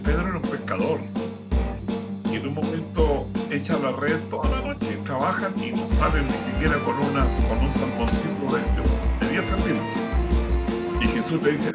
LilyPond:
<<
  \new Staff \with { instrumentName = "Lead electric guitar" } { \time 4/4 \key g \major \tempo 4 = 164 r1 | r1 | r1 | r1 |
\key g \mixolydian r4 f''4 d''8 bes'8 g'8 f'8 | d'8 d'2 r4. | r4 f''4 d''8 bes'8 g'8 f'8 | d'8 f'2 r4. | }
  \new Staff \with { instrumentName = "Overdriven electric guitar" } { \time 4/4 \key g \major <g b d' g'>8 r2. r8 | <g b d' g'>8 r2. r8 | <g b d' g'>8 r2. r8 | <g b d' g'>8 r2. r8 |
\key g \mixolydian <g, d g b d' g'>8 <g b d' g'>8 <g, d g b d' g'>8 <g b d' g'>4. <g b d' g'>8 <g b d' g'>8 | <g, d g b d' g'>8 <g b d' g'>8 <g, d g b d' g'>8 <g b d' g'>4. <g b d' g'>8 <g b d' g'>8 | <a, e c' e' a'>8 <c' e' a'>8 <a, e c' e' a'>8 <c' e' a'>4. <e c' e' a'>8 <c' e' a'>8 | <f c' f' a'>8 <c' f' a'>8 <f c' f' a'>8 <c' f' a'>4. <f c' f' a'>8 <c' f' a'>8 | }
  \new Staff \with { instrumentName = "Cello" } { \clef bass \time 4/4 \key g \major g,8 g,8 g,8 g,8 g,8 g,8 g,4 | g,8 g,8 g,8 g,8 g,8 g,8 g,8 g,8 | g,8 g,8 g,8 g,8 g,8 g,8 g,4 | g,8 g,8 g,8 g,8 g,8 g,8 g,8 g,8 |
\key g \mixolydian g,8 g,8 g,8 g,8 g,8 g,8 g,8 g,8 | g,8 g,8 g,8 g,8 g,8 g,8 g,8 g,8 | a,8 a,8 a,8 a,8 a,8 a,8 a,8 e,8 | f,8 f,8 f,8 f,8 f,8 f,8 f,8 f,8 | }
  \new DrumStaff \with { instrumentName = "Drums" } \drummode { \time 4/4 <hho bd sn>4 <hho sn>4 <hho sn>4 <hho sn>4 | <hho bd sn>4 <hho sn>4 <hho sn>4 <hho sn>4 | <hho bd sn>4 <hho sn>4 <hho sn>4 <hho sn>4 | <hho bd sn>4 <hho sn>4 sn8 sn8 sn8 sn8 |
<cymc bd sn>8 bd8 <hho sn>8. bd16 <hho bd sn>4 <hho sn>8 bd8 | <hho bd sn>8 bd8 <hho sn>8. bd16 <hho bd sn>4 <hho sn>8 bd8 | <hho bd sn>8 bd8 <hho sn>8. bd16 <hho bd sn>4 <hho sn>8 bd8 | <hho bd sn>8 bd8 <hho sn>8. bd16 <hho bd sn>4 sn8 sn8 | }
>>